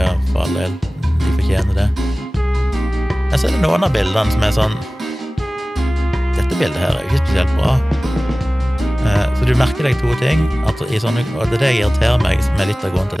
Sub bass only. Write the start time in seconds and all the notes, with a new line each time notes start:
0.07 C2
1.03 D#2
1.21 C#2
1.59 C#2
1.97 A#1
2.35 C2
2.72 A#1
3.11 C2
3.86 A#1
4.25 C2
4.44 A#1
5.76 C#2
6.14 C2
7.10 D#2
7.28 C#2
7.65 C#2
8.04 A#1
8.41 C2
8.79 A#1
9.17 C2
9.93 A#1
10.32 C2
10.51 A#1
11.83 C#2
12.21 C2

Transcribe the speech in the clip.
er for all del, de fortjener det. Men så er det noen av bildene som er sånn Dette bildet her er jo ikke spesielt bra. Eh, så du merker deg to ting, sånne, og det er det jeg irriterer meg, som er litt av grunnen til